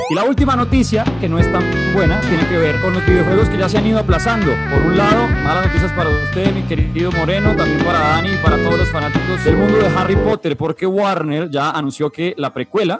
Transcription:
0.38 F#1, kick, ride, shaker
0.59 high conga, shaker
0.72 kick, shaker
0.94 ride, high conga, shaker
1.05 A1, snare, hi-hat pedal, ride, shaker
1.27 shaker
1.39 F#3 B3 E4 G#4 A4, kick, low conga, shaker
1.60 G#4, ride, shaker
1.72 C#2 C#5, ride, shaker
1.95 B4, shaker
2.06 kick, shaker
2.27 A4, ride, high conga, shaker
2.40 G#1 G#4, snare, hi-hat pedal, ride, shaker
2.61 B4, snare, shaker
2.74 high conga, low conga, shaker
2.94 G4, ride, shaker
3.07 A1 E3 A3 D4 F#4, kick, ride, shaker
3.15 G4
3.29 D4, high conga, shaker
3.42 kick, shaker
3.63 ride, high conga, shaker
3.75 C2, snare, hi-hat pedal, ride, shaker
3.96 shaker
4.09 F#4, kick, low conga, shaker
4.29 E4, ride, shaker
4.41 D2 A4, ride, shaker
4.63 F#4, shaker
4.76 E3 A3 D4 F#4, kick, shaker
4.96 ride, high conga, shaker
5.00 E4
5.10 C2 D4, snare, hi-hat pedal, ride, shaker
5.31 F#4, kick, snare, shaker
5.44 high conga, low conga, shaker
5.64 D4, muted fretless electric bass stroke, kick, ride, shaker
5.77 G1, kick, ride, shaker
5.98 D5, high conga, shaker
6.10 kick, shaker
6.32 ride, high conga, shaker
6.44 B1, snare, hi-hat pedal, ride, shaker
6.65 shaker
6.78 kick, low conga, shaker
6.99 ride, shaker
7.11 D2 A4, ride, shaker
7.33 B4, shaker
7.45 E3 A3 D4 G4, kick, shaker
7.57 C#5
7.65 ride, high conga, shaker
7.79 F#1 D5, snare, hi-hat pedal, ride, shaker
8.01 E5, snare, shaker
8.13 high conga, low conga, shaker
8.25 D5
8.33 ride, shaker
8.46 G#1 F#3 B3 E4 G#4 C#5, kick, ride, shaker
8.68 B4, high conga, shaker
8.80 kick, low conga, shaker
8.93 A4
9.02 ride, high conga, shaker
9.14 B1 G#4, snare, hi-hat pedal, ride, shaker
9.35 F#4, shaker
9.47 A3 D4 G4 A#4, kick, low conga, shaker
9.55 B4
9.61 F4
9.69 ride, shaker
9.80 G1, ride, shaker
10.03 shaker
10.14 A3 D4 G4 B4, kick, snare, shaker

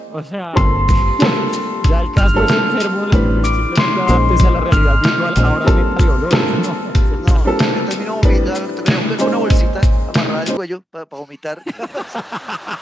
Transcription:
0.53 G2 G3 A#3 C4 F4 A4 C6, kick, closed hi-hat
0.57 G1 C7
0.89 kick, shaker
1.19 G2 G3 A#3 C4 F4 A4, snare, closed hi-hat
1.53 shaker
1.84 kick, closed hi-hat
2.17 G1 F6 F7, kick, shaker
2.34 G2 G3 A#3 C4 F4 A4
2.48 snare, closed hi-hat
2.80 closed hi-hat, shaker
3.12 A1 A2 G3 C4 D4 B4, kick, closed hi-hat
3.44 D6 D7, shaker
3.75 C6, snare, closed hi-hat
3.80 C7
4.07 A#1 A#2 G#3 C#4 D#4 C5 C6 C7, shaker
4.40 kick, closed hi-hat
4.72 G#1 F6 F7, kick, shaker
5.04 snare, closed hi-hat
5.36 A#1 A#2 G#3 C#4 D#4 C5, closed hi-hat, shaker
5.64 G2 G3 A#3 C4 F4 A4, kick, closed hi-hat
5.99 kick, shaker
6.30 G2 G3 A#3 C4 F4 A4, snare, closed hi-hat
6.63 shaker
6.95 kick, closed hi-hat
7.27 kick, shaker
7.45 G2 G3 A#3 C4 F4 A4
7.59 snare, closed hi-hat
7.91 closed hi-hat, shaker
8.22 A2 G3 C4 D4 B4, kick, closed hi-hat
8.55 shaker
8.86 snare, closed hi-hat
9.18 A#2 G#3 C#4 D#4 C5, shaker
9.50 kick, closed hi-hat
9.83 kick, closed hi-hat, shaker
10.14 snare, closed hi-hat
10.46 A#2 G#3 C#4 D#4 C5, closed hi-hat, shaker

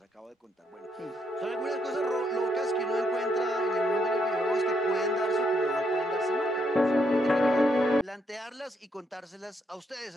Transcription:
0.56 F#4 G#4 A4 E5
6.30 D4 B4 C#5
6.76 B3 D4 A4 C#5
7.30 B3 D4 A4 C#5

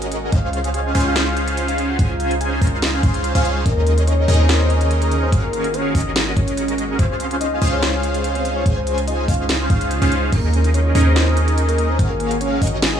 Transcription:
Already playing: G#1 G#3 C#4 F#4 G#4 A#4 D#5
0.02 closed hi-hat
0.12 closed hi-hat
0.32 C#2 C#3 C#4 D#4 F4 G#4 C5 F5, kick, closed hi-hat
0.53 closed hi-hat
0.64 closed hi-hat
0.74 G#5, closed hi-hat
0.95 C#2 C#4 F4 G#4 C5 F5, open hi-hat
1.00 closed hi-hat
1.06 F5
1.16 snare, closed hi-hat
1.37 closed hi-hat
1.48 closed hi-hat
1.57 closed hi-hat
1.68 F5, closed hi-hat
1.78 closed hi-hat
1.89 F#5
1.99 C#2 C#4 F4 G#4 C5 G#5, kick, closed hi-hat
2.10 F5
2.20 closed hi-hat
2.31 closed hi-hat
2.41 G#5, closed hi-hat
2.61 C#2 C#4 F4 G#4 C5 F5 A#5, kick, open hi-hat
2.67 closed hi-hat
2.82 snare, closed hi-hat
3.03 C#2 C#4 F4 G#4 C5 F5 C6, kick, closed hi-hat
3.14 closed hi-hat
3.24 closed hi-hat
3.35 C#2 C#4 F4 G#4 C5 F5, closed hi-hat
3.45 closed hi-hat
3.65 D#2 D#3 A#3 C#4 D#4 G#4 A#4 D#5, kick, closed hi-hat
3.87 closed hi-hat
3.98 closed hi-hat
4.07 C#5, closed hi-hat
4.28 D#2 C#4 D#4 G#4 A#4 D#5, open hi-hat
4.34 closed hi-hat
4.39 C5
4.49 snare, closed hi-hat
4.70 closed hi-hat
4.81 closed hi-hat
4.91 closed hi-hat
5.02 A#4, closed hi-hat
5.12 closed hi-hat
5.23 C5
5.32 G#1 G#3 C#4 F#4 G#4 A#4 F5, kick, closed hi-hat
5.43 A#4
5.53 closed hi-hat
5.64 closed hi-hat
5.74 C#5, closed hi-hat
5.95 G#1 C#4 F#4 G#4 A#4 D#5, kick, open hi-hat
6.00 closed hi-hat
6.16 snare, closed hi-hat
6.37 C#5, kick, closed hi-hat
6.48 closed hi-hat
6.57 closed hi-hat
6.68 closed hi-hat
6.78 closed hi-hat
6.99 C#2 C#3 G#3 C#4 D#4 F4 G#4 C5 F5, kick, closed hi-hat
7.20 closed hi-hat
7.31 closed hi-hat
7.41 D#5, closed hi-hat
7.62 C#2 C#4 F4 G#4 C5 F5, open hi-hat
7.67 closed hi-hat
7.73 C#5
7.83 snare, closed hi-hat
8.03 closed hi-hat
8.14 closed hi-hat
8.24 closed hi-hat
8.35 C5, closed hi-hat
8.45 closed hi-hat
8.56 C#5
8.66 C#2 C#4 F4 G#4 C5 G#5, kick, closed hi-hat
8.77 C5
8.87 closed hi-hat
8.98 closed hi-hat
9.07 D#5, closed hi-hat
9.28 C#2 C#4 F4 G#4 C5 F5, kick, open hi-hat
9.34 closed hi-hat
9.49 snare, closed hi-hat
9.70 C#2 C#4 F4 G#4 C5 F5, kick, closed hi-hat
9.81 closed hi-hat
9.91 closed hi-hat
10.02 C#2 C#4 F4 G#4 C5 F5, closed hi-hat
10.12 closed hi-hat
10.32 D#2 D#3 A#3 C#4 D#4 G#4 A#4 D#5, kick, closed hi-hat, crash
10.53 closed hi-hat
10.64 closed hi-hat
10.74 C#5, closed hi-hat
10.95 D#2 C#4 D#4 G#4 A#4 D#5, open hi-hat
11.01 closed hi-hat
11.06 C5
11.16 snare, closed hi-hat
11.37 closed hi-hat
11.48 closed hi-hat
11.58 closed hi-hat
11.69 A#4, closed hi-hat
11.78 closed hi-hat
11.89 C5
11.99 G#1 G#3 C#4 F#4 G#4 A#4 F5, kick, closed hi-hat
12.10 A#4
12.20 closed hi-hat
12.31 closed hi-hat
12.41 C#5, closed hi-hat
12.62 G#1 C#4 F#4 G#4 A#4 D#5, kick, open hi-hat
12.67 closed hi-hat
12.82 snare, closed hi-hat

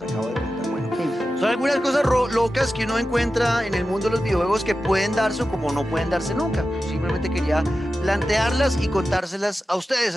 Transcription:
Already playing: F1 F3 A3 C4 E4 F4 B4
0.08 closed hi-hat, mid tom
0.22 closed hi-hat
0.35 C4, kick, cross-stick
0.64 E4, closed hi-hat
0.78 mid tom
0.92 F4
1.20 C4
1.48 F4
1.76 F4
2.04 A1 G3 A3 E4 G4 C5, kick, closed hi-hat, mid tom
2.33 closed hi-hat
2.61 A3, kick, cross-stick
2.75 mid tom
2.89 C4, closed hi-hat
3.17 E4, kick, closed hi-hat
3.45 closed hi-hat, mid tom
3.73 G3, kick, cross-stick, closed hi-hat
4.01 A3, closed hi-hat
4.16 closed hi-hat, mid tom
4.29 G3 A4, kick, closed hi-hat
4.57 closed hi-hat
4.85 A3, kick, cross-stick, mid tom
5.13 C4, closed hi-hat
5.41 E4, kick, closed hi-hat
5.55 mid tom
5.69 closed hi-hat
5.97 G3, kick, cross-stick, closed hi-hat
6.25 A3, closed hi-hat, mid tom
6.40 closed hi-hat
6.53 D2 A3 D4 F4 C5, kick, closed hi-hat
6.82 closed hi-hat
6.96 mid tom
7.09 C4, kick, cross-stick
7.37 D4, closed hi-hat
7.65 F4, kick, closed hi-hat, mid tom
7.93 closed hi-hat
8.22 A3, kick, cross-stick, closed hi-hat
8.35 mid tom
8.49 C4, closed hi-hat
8.63 closed hi-hat
8.78 A3, kick, closed hi-hat
9.05 closed hi-hat, mid tom

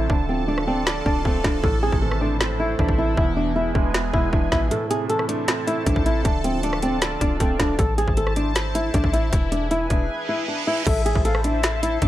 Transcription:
Already playing: A2 C3 E3 A3 C4
0.09 D1 D3 D4 F4 A4 D5 A5, kick
0.29 F3 C4
0.48 A3 D4
0.58 cross-stick
0.67 C4 D4
0.87 D5, snare
1.06 D1 D4, kick
1.25 D1 A3 C4, kick
1.44 D1 F3 D4, kick, snare
1.63 A1 A2 E4 A4 C5, kick
1.83 C3 G#4
1.92 G#1, kick
2.02 E3 A4
2.11 cross-stick
2.21 A3 D4
2.41 C4, snare
2.60 A3 E4
2.79 A1 E3 D4, kick
2.88 kick
2.98 C3 E4
3.17 E1 E2 E4 G#4 B4 G#5, kick
3.37 B2 D4
3.56 E3 E4
3.75 E1 G#3 D4, kick
3.94 B3, snare
4.13 E1 G#3 E4, kick
4.33 E1 E3 D4, kick
4.52 A1 B2 E4, kick, snare
4.71 A2 E4 A4 C5 A5, closed hi-hat
4.90 C3 G#4, closed hi-hat
5.10 E3 A4, closed hi-hat
5.19 cross-stick
5.29 A3 D4, closed hi-hat
5.48 C4, snare, closed hi-hat
5.67 A3 E4, closed hi-hat
5.86 A1 E3 D4, kick, closed hi-hat
5.96 A1, kick
6.06 C3 E4, closed hi-hat
6.25 D1 D3 D4 F4 D5, kick, closed hi-hat
6.44 F3 C4, closed hi-hat
6.63 A3 D4, closed hi-hat
6.73 cross-stick
6.82 C4 D4, closed hi-hat
7.02 D5, snare, closed hi-hat
7.21 D1 D4, kick, closed hi-hat
7.40 D1 A3 C4, kick, closed hi-hat
7.59 D1 F3 D4, kick, snare, closed hi-hat
7.79 A1 E4 A4 C5 A5, kick, closed hi-hat
7.98 G#4, closed hi-hat
8.08 G#1, kick
8.17 A4, closed hi-hat
8.27 cross-stick
8.36 D4, closed hi-hat
8.56 snare, closed hi-hat
8.75 E4, closed hi-hat
8.94 A1 D4, kick, closed hi-hat
9.04 A1, kick
9.13 E4, closed hi-hat
9.33 E1 E4 G#4 B4 G#5, kick, closed hi-hat
9.52 D4, closed hi-hat
9.71 E4, closed hi-hat
9.90 E1 D4, kick, closed hi-hat
10.10 reverse cymbal
10.29 E4
10.48 D4
10.67 E4
10.86 A1 E4 A4 C5 E5 A5, kick, closed hi-hat, crash
11.06 G#4, closed hi-hat
11.15 A1, kick
11.25 A4 F5, closed hi-hat
11.35 cross-stick
11.44 D4 E5, closed hi-hat
11.63 snare, closed hi-hat
11.83 E4 E5, closed hi-hat
12.02 A1 D4, kick, closed hi-hat

